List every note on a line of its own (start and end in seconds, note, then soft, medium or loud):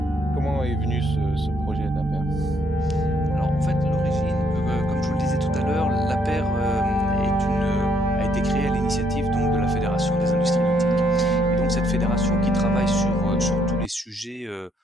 0.00 9.81 G1 medium
0.00 9.93 D2 medium
0.00 0.51 D3 medium
0.00 13.85 A#3 medium
0.00 13.85 A4 medium
0.00 13.85 G5 medium
2.22 3.32 D#3 medium
3.30 5.51 F3 medium
5.49 9.12 G3 loud
9.29 9.85 D3 medium
9.82 13.85 G1 medium
9.82 12.04 F3 loud
9.82 13.85 A#3 medium
12.03 13.14 G3 loud
13.12 13.85 F3 medium